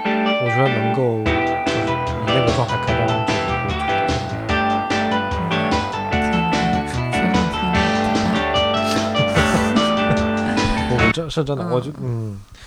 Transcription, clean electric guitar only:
0.00 0.26 A4 medium
0.26 0.46 D5 medium
0.46 1.02 G4 medium
1.27 1.89 G4 medium
1.88 2.29 B4 medium
2.29 2.49 D5 medium
2.49 2.67 C#5 medium
2.69 3.09 B4 medium
3.09 3.49 A4 medium
3.49 3.69 G4 medium
3.70 4.10 G4 medium
4.10 4.26 F#4 medium
4.51 5.11 G4 medium
5.12 5.51 B4 medium
5.52 5.72 C#5 medium
5.72 5.93 B4 medium
5.93 6.32 A4 medium
6.33 6.74 A4 medium
6.75 6.95 F#4 medium
6.98 7.52 E4 medium
7.34 7.53 B4 medium
7.54 8.31 A4 medium
8.34 8.54 C#5 medium
8.54 8.73 D5 loud
8.74 9.14 E5 loud
9.15 9.34 D5 medium
9.38 9.58 C#5 loud
9.57 9.75 B4 medium
9.76 10.60 D5 loud
10.57 10.76 B4 medium
10.77 11.12 A4 medium

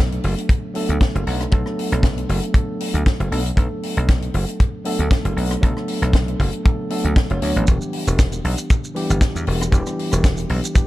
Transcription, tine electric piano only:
0.00 0.72 F#3 medium
0.00 0.72 A3 medium
0.00 0.73 B3 medium
0.00 0.73 D4 medium
0.00 0.73 A4 medium
0.74 1.49 F#3 medium
0.74 1.49 A3 medium
0.74 1.49 B3 medium
0.74 1.50 D4 medium
0.74 1.50 A4 medium
1.51 2.52 F#3 medium
1.51 2.52 A3 medium
1.51 2.52 B3 medium
1.51 2.52 D4 medium
1.51 2.52 A4 loud
2.54 3.28 F#3 medium
2.54 3.29 A3 medium
2.54 3.29 B3 medium
2.54 3.29 D4 medium
2.54 3.29 A4 medium
3.31 3.39 F#3 medium
3.31 3.39 A3 medium
3.31 3.39 B3 medium
3.31 3.39 D4 medium
3.31 3.39 A4 medium
3.56 4.82 F#3 medium
3.56 4.82 A3 medium
3.56 4.83 B3 medium
3.56 4.83 D4 medium
3.56 4.83 A4 medium
4.84 5.59 F#3 medium
4.84 5.59 A3 medium
4.84 5.60 B3 medium
4.84 5.60 D4 medium
4.84 5.60 A4 loud
5.62 6.62 F#3 medium
5.62 6.62 A3 medium
5.62 6.62 B3 medium
5.62 6.63 D4 medium
5.62 6.63 A4 loud
6.64 6.88 F#3 medium
6.64 6.88 A3 medium
6.64 6.88 B3 medium
6.64 6.88 D4 medium
6.64 6.89 A4 medium
6.90 7.27 F#3 medium
6.90 7.27 A3 medium
6.90 7.27 B3 medium
6.90 7.27 D4 medium
6.90 7.27 A4 medium
7.30 7.39 F#3 medium
7.30 7.39 A3 medium
7.30 7.39 B3 medium
7.30 7.39 D4 medium
7.30 7.40 C#5 medium
7.42 7.65 F#3 medium
7.42 7.65 A3 medium
7.42 7.65 B3 medium
7.42 7.65 D4 medium
7.42 7.65 C#5 medium
7.66 8.92 E3 medium
7.66 8.93 G3 medium
7.66 8.93 B3 medium
7.66 8.93 D4 medium
7.66 8.93 G4 medium
8.95 9.69 E3 medium
8.95 9.70 G3 medium
8.95 9.70 B3 medium
8.95 9.70 D4 medium
8.95 9.70 G4 loud
9.72 10.72 E3 medium
9.72 10.72 G3 medium
9.72 10.73 B3 medium
9.72 10.73 D4 medium
9.72 10.73 G4 loud
10.74 10.87 E3 medium
10.74 10.87 G3 medium
10.74 10.87 B3 medium
10.74 10.87 D4 medium
10.74 10.87 G4 medium

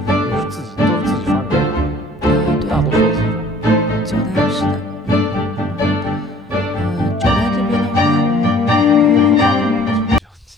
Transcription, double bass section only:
0.07 0.15 G1 soft
0.32 0.40 G1 soft
0.80 0.88 G1 medium
1.04 1.12 G1 soft
1.27 1.35 G1 soft
1.52 1.60 D2 medium
1.76 1.84 D2 soft
2.23 2.31 D2 medium
2.46 2.54 D2 soft
2.71 2.79 D2 soft
2.94 3.02 A1 medium
3.17 3.25 A1 soft
3.64 3.72 A1 medium
3.89 3.97 A1 soft
4.12 4.20 A1 soft
4.36 4.44 G1 medium
4.61 4.69 G1 soft
5.09 5.17 G1 soft
5.33 5.41 G1 soft
5.57 5.65 G1 soft
5.81 5.89 G1 soft
6.06 6.14 G1 soft
6.51 6.59 G1 soft
6.76 6.84 G1 soft
6.98 7.06 G1 soft
7.22 7.30 G2 soft
7.71 7.79 G2 soft
7.94 8.02 G2 soft
8.43 8.51 G2 soft
8.67 8.75 G2 soft
9.14 9.22 G2 soft
9.39 9.47 G2 medium
9.88 9.96 G2 soft
10.11 10.18 G2 soft

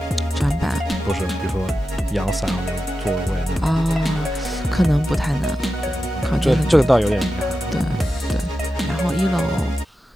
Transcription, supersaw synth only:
0.01 0.08 C#4 loud
0.01 0.08 G#4 loud
0.01 0.08 A#4 medium
0.01 0.08 D#5 medium
0.01 0.08 F5 loud
0.11 0.28 C#4 medium
0.11 0.28 G#4 medium
0.11 0.28 A#4 medium
0.11 0.28 D#5 medium
0.11 0.28 F5 medium
0.30 0.97 C#4 loud
0.30 0.97 G#4 medium
0.30 0.97 A#4 medium
0.30 0.97 D#5 medium
0.30 0.97 A#5 loud
1.00 1.08 C#4 medium
1.00 1.08 G#4 medium
1.00 1.08 A#4 medium
1.00 1.08 D#5 medium
1.00 1.08 F5 loud
1.09 1.18 C#4 medium
1.09 1.18 G#4 medium
1.09 1.18 A#4 medium
1.09 1.18 D#5 medium
1.09 1.18 F5 loud
1.19 1.37 C#4 medium
1.19 1.37 G#4 medium
1.19 1.37 A#4 medium
1.19 1.37 D#5 medium
1.19 1.37 G#5 loud
1.39 1.48 C#4 medium
1.39 1.48 G#4 medium
1.39 1.48 A#4 medium
1.39 1.48 D#5 medium
1.39 1.48 G#5 loud
1.49 1.57 C#4 medium
1.49 1.57 G#4 medium
1.49 1.57 A#4 medium
1.49 1.57 D#5 medium
1.49 1.57 G#5 loud
1.59 1.67 C#4 medium
1.59 1.67 G#4 medium
1.59 1.67 A#4 medium
1.59 1.67 D#5 medium
1.59 1.67 G#5 loud
1.69 1.86 C#4 medium
1.69 1.86 G#4 medium
1.69 1.86 A#4 medium
1.69 1.86 E5 medium
1.69 1.86 F#5 medium
1.89 2.55 C#4 loud
1.89 2.55 G#4 loud
1.89 2.55 A#4 medium
1.89 2.55 E5 loud
1.89 2.55 A#5 loud
2.58 2.85 C#4 medium
2.58 2.85 G#4 medium
2.58 2.85 A#4 medium
2.58 2.85 E5 medium
2.58 2.85 F#5 loud
2.87 3.15 C#4 loud
2.87 3.15 G#4 medium
2.87 3.15 A#4 medium
2.87 3.15 E5 medium
2.87 3.15 F#5 loud
3.17 3.24 C#4 loud
3.17 3.24 G#4 loud
3.17 3.24 A#4 medium
3.17 3.24 E5 medium
3.17 3.24 F#5 loud
3.27 3.44 C#4 medium
3.27 3.43 G#4 medium
3.27 3.43 A#4 medium
3.27 3.43 E5 medium
3.27 3.43 F#5 medium
3.46 4.13 C#4 loud
3.46 4.13 G#4 loud
3.46 4.13 A#4 loud
3.46 4.13 E5 loud
3.46 4.13 A#5 loud
4.15 4.43 C#4 medium
4.15 4.43 G#4 medium
4.15 4.43 A#4 medium
4.15 4.43 E5 medium
4.15 4.43 F#5 loud
4.45 4.72 B3 medium
4.45 4.72 F#4 medium
4.45 4.72 A#4 medium
4.45 4.72 D#5 medium
4.45 4.72 F#5 loud
4.75 4.82 B3 loud
4.75 4.82 F#4 medium
4.75 4.82 A#4 medium
4.75 4.82 D#5 loud
4.75 4.82 F#5 loud
4.84 5.01 B3 medium
4.84 5.01 F#4 medium
4.84 5.01 A#4 medium
4.84 5.01 D#5 medium
4.84 5.01 F#5 medium
5.04 5.71 B3 loud
5.04 5.71 F#4 medium
5.04 5.71 A#4 loud
5.04 5.71 D#5 loud
5.04 5.71 A#5 loud
5.73 6.01 B3 medium
5.73 6.01 F#4 medium
5.73 6.01 A#4 medium
5.73 6.01 D#5 medium
5.73 6.01 F#5 loud
6.03 6.30 B3 medium
6.03 6.30 F#4 medium
6.03 6.30 A#4 medium
6.03 6.30 D#5 medium
6.03 6.30 F#5 loud
6.33 6.40 B3 loud
6.33 6.40 F#4 medium
6.33 6.40 A#4 loud
6.33 6.40 D#5 medium
6.33 6.40 F#5 loud
6.42 6.59 B3 medium
6.42 6.59 F#4 medium
6.42 6.59 A#4 medium
6.42 6.59 D#5 medium
6.42 6.59 F#5 medium
6.62 7.29 B3 loud
6.62 7.29 F#4 loud
6.62 7.29 A#4 medium
6.62 7.29 D#5 medium
6.62 7.29 A#5 loud
7.31 7.58 B3 medium
7.31 7.58 F#4 medium
7.31 7.58 A#4 medium
7.31 7.58 D#5 medium
7.31 7.58 F#5 loud
7.61 7.88 B3 medium
7.61 7.88 F#4 medium
7.61 7.88 A#4 medium
7.61 7.88 D#5 medium
7.61 7.88 F#5 loud
7.90 7.98 B3 loud
7.90 7.98 F#4 medium
7.90 7.98 A#4 medium
7.90 7.98 D#5 medium
7.90 7.98 F#5 loud
8.00 8.17 C#4 medium
8.00 8.17 G#4 medium
8.00 8.17 A#4 medium
8.00 8.17 D#5 medium
8.00 8.17 F5 medium
8.20 8.87 C#4 loud
8.20 8.87 G#4 medium
8.20 8.87 A#4 medium
8.20 8.87 D#5 medium
8.20 8.87 A#5 loud
8.89 9.16 C#4 medium
8.89 9.16 G#4 medium
8.89 9.16 A#4 medium
8.89 9.16 D#5 medium
8.89 9.16 F5 loud
9.19 9.46 C#4 medium
9.19 9.46 G#4 medium
9.19 9.46 A#4 medium
9.19 9.46 D#5 medium
9.19 9.46 F5 loud
9.48 9.56 C#4 loud
9.48 9.56 G#4 loud
9.48 9.56 A#4 medium
9.48 9.56 D#5 medium
9.48 9.56 F5 loud
9.58 9.75 C#4 medium
9.58 9.75 G#4 medium
9.58 9.75 A#4 medium
9.58 9.75 D#5 medium
9.58 9.75 F5 medium
9.78 9.85 C#4 loud
9.78 9.85 G#4 loud
9.78 9.85 A#4 medium
9.78 9.85 D#5 loud
9.78 9.85 A#5 loud

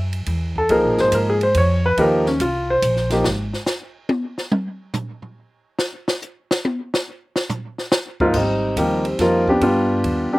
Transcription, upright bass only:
0.00 0.26 F#2 medium
0.27 0.68 E2 medium
0.69 0.84 C#2 medium
0.84 0.98 A#1 medium
0.98 1.12 G#1 medium
1.12 1.54 G#2 medium
1.55 1.96 F2 medium
1.97 2.39 D#2 medium
2.40 2.81 C2 medium
2.82 3.24 A#1 medium
3.24 3.52 G#1 medium
8.34 8.75 G#1 medium
8.76 9.18 D#2 medium
9.19 9.60 F2 medium
9.61 10.03 G2 medium
10.04 10.31 D#2 medium
10.33 muted upright bass stroke soft

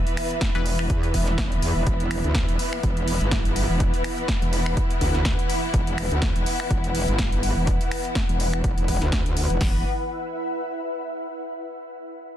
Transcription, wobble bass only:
0.55 0.88 E1 loud
0.90 1.12 E2 loud
1.14 1.61 E1 loud
1.62 1.74 E2 loud
1.76 1.85 E1 loud
1.87 2.22 E1 loud
2.24 2.46 D2 loud
2.49 2.58 E1 loud
2.83 3.19 E1 loud
3.21 3.67 G1 medium
3.69 3.92 E1 loud
4.42 4.75 E1 medium
5.01 5.37 D2 loud
5.74 6.09 E1 loud
6.11 6.34 D2 loud
6.36 6.45 E1 loud
6.71 7.06 E1 loud
7.08 7.54 G1 loud
7.57 7.79 E1 loud
8.29 8.62 E1 loud
8.64 8.75 E1 loud
8.78 9.00 E1 loud
9.02 9.48 D2 loud
9.50 9.59 E1 loud
9.61 9.83 E1 loud

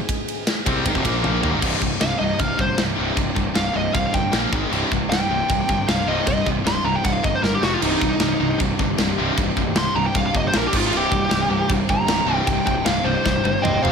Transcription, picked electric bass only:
0.67 0.85 C2 loud
0.86 0.94 G#1 medium
0.95 1.04 F1 medium
1.05 1.23 A#1 loud
1.25 1.42 A#1 medium
1.43 1.52 D#2 medium
1.53 1.62 G#1 medium
1.63 1.74 C1 loud
1.82 1.94 C1 medium
2.01 2.13 C1 medium
2.21 2.33 C1 medium
2.40 2.52 C1 medium
2.58 2.71 G1 medium
2.78 2.90 C1 medium
2.98 3.10 C1 medium
3.16 3.29 C1 medium
3.36 3.48 C1 medium
3.57 3.68 C1 medium
3.75 3.87 C1 medium
3.95 4.07 C1 medium
4.14 4.26 G1 medium
4.33 4.45 A#1 medium
4.52 4.64 G#1 medium
4.71 4.83 C1 loud
4.92 5.04 C1 medium
5.09 5.21 C1 medium
5.29 5.42 C1 medium
5.50 5.62 C1 loud
5.69 5.81 G1 medium
5.88 6.00 C1 medium
6.06 6.18 C1 medium
6.27 6.39 C1 loud
6.47 6.59 C1 medium
6.64 6.77 C1 medium
6.84 6.96 C1 medium
7.05 7.17 C1 medium
7.24 7.36 G1 medium
7.43 7.55 G1 medium
7.62 7.74 F1 medium
7.83 7.94 C1 loud
8.02 8.13 C1 medium
8.21 8.33 C1 loud
8.40 8.52 C1 medium
8.60 8.72 C1 medium
8.80 8.91 G1 medium
8.99 9.10 C1 medium
9.18 9.30 C1 medium
9.38 9.50 C1 loud
9.57 9.69 C1 medium
9.75 9.87 C1 medium
9.95 10.07 C1 medium
10.15 10.27 C1 loud
10.35 10.46 G1 loud
10.55 10.66 A#1 loud
10.73 10.92 G#1 medium
10.92 11.04 C1 loud
11.11 11.23 C1 loud
11.31 11.43 C1 medium
11.48 11.61 C1 medium
11.70 11.82 C1 medium
11.89 12.01 G1 medium
12.07 12.20 C1 loud
12.26 12.39 C1 medium
12.48 12.60 C1 loud
12.67 12.79 C1 loud
12.86 12.98 C1 medium
13.04 13.16 C1 medium
13.26 13.38 C1 loud
13.45 13.57 G1 medium
13.65 13.76 C1 medium
13.83 13.92 F1 medium

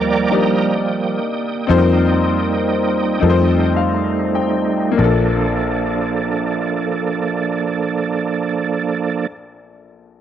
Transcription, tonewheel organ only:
0.00 0.77 F3 medium
0.00 0.78 G3 medium
0.00 1.67 A#3 medium
0.00 0.29 A#4 medium
0.00 0.29 D5 medium
0.00 0.33 G5 medium
0.00 0.74 A#5 medium
0.00 0.35 D6 loud
0.32 3.75 G5 medium
0.32 3.73 D#6 loud
0.78 1.19 F3 medium
0.78 1.20 G3 soft
1.72 3.19 G3 medium
1.72 3.19 A#3 medium
1.72 3.20 D#4 medium
3.21 4.94 G3 medium
3.21 4.94 A3 medium
3.21 4.95 D#4 medium
4.98 9.27 F3 medium
4.98 9.27 A#3 medium
4.98 9.26 D4 medium
4.98 9.27 A4 medium
4.98 9.27 D5 medium

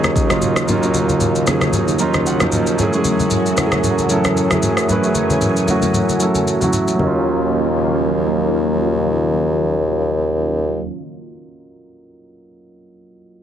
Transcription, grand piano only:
0.00 0.29 F#3 medium
0.00 0.30 A#3 medium
0.00 0.30 C#4 medium
0.00 0.31 D#4 medium
0.00 0.32 F4 medium
0.00 2.81 F#4 medium
0.00 0.22 G#4 medium
0.29 0.60 F#3 medium
0.29 0.61 A#3 medium
0.29 0.61 C#4 medium
0.29 0.62 D#4 medium
0.29 0.62 F4 loud
0.67 0.79 F#3 medium
0.67 0.79 A#3 medium
0.67 0.80 C#4 medium
0.67 0.80 D#4 medium
0.67 0.81 F4 medium
0.81 1.35 F#3 medium
0.81 1.35 A#3 medium
0.81 1.35 C#4 medium
0.81 1.36 D#4 medium
0.81 1.36 F4 medium
1.46 1.53 F3 medium
1.46 1.90 A#3 medium
1.46 1.90 C#4 medium
1.46 1.91 D#4 medium
1.46 1.91 G#4 medium
1.52 1.93 F#3 medium
1.99 2.31 F#3 medium
1.99 2.32 A#3 medium
1.99 2.32 C#4 medium
1.99 2.32 D#4 medium
1.99 2.33 F4 medium
1.99 2.24 A#5 medium
2.27 2.75 F#5 medium
2.40 2.73 F3 loud
2.40 2.71 F#3 medium
2.40 2.71 A#3 medium
2.40 2.72 C#4 medium
2.40 2.72 D#4 medium
2.78 2.90 F#3 medium
2.78 2.90 A3 medium
2.78 2.91 C#4 medium
2.78 2.91 E4 medium
2.78 2.91 G#4 medium
2.92 3.45 F#3 medium
2.92 2.99 G#3 medium
2.92 3.46 C#4 medium
2.92 3.47 E4 medium
2.92 3.47 G#4 medium
2.99 3.49 A3 medium
3.56 4.00 F#3 medium
3.56 4.01 A3 medium
3.56 4.01 C#4 medium
3.56 4.01 E4 medium
3.56 3.66 F#4 medium
3.66 4.05 G#4 loud
4.09 4.42 F#3 medium
4.09 4.42 A3 medium
4.09 4.43 C#4 medium
4.09 4.43 E4 medium
4.09 4.43 A4 medium
4.50 4.81 F#3 medium
4.50 4.82 A3 medium
4.50 4.82 C#4 medium
4.50 4.83 E4 medium
4.50 4.83 G#4 loud
4.88 5.00 F#3 medium
4.88 5.01 A3 medium
4.88 5.01 C#4 medium
4.88 5.01 E4 medium
4.88 5.02 B4 medium
5.03 5.56 F#3 medium
5.03 5.56 A3 medium
5.03 5.57 C#4 medium
5.03 5.57 E4 medium
5.03 5.57 G#4 medium
5.67 6.11 F#3 medium
5.67 6.11 A3 medium
5.67 6.12 C#4 medium
5.67 6.12 E4 medium
5.67 6.12 F#4 medium
6.20 6.52 F#3 medium
6.20 6.53 A3 medium
6.20 6.53 C#4 medium
6.20 6.53 E4 medium
6.20 6.54 A4 medium
6.60 6.92 F#3 medium
6.60 6.92 A3 medium
6.60 6.93 C#4 medium
6.60 6.93 E4 medium
6.60 6.94 F#4 medium
6.93 10.79 F#3 medium
6.93 10.82 A#3 medium
7.00 10.85 C#4 medium
7.00 10.89 D#4 medium
7.07 10.92 F4 medium

